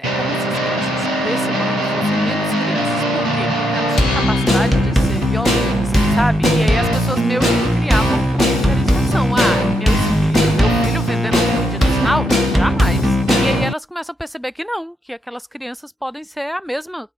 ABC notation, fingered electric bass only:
X:1
M:4/4
L:1/8
Q:1/4=122
K:Cm
V:1 name="Fingered electric bass" clef=bass
z8 | z8 | C,, C,, C,, C,, C,, C,, B,,,2 | A,,, A,,, =A,,, B,,, B,,, B,, B,,, B,,, |
C,, C,, C,, C,, C,, C,, B,,,2 | A,,, A,,, A,,, B,,, B,,, B,, B,,, B,,, | C,, C,, C,, C,, C,, C,, B,,,2 |]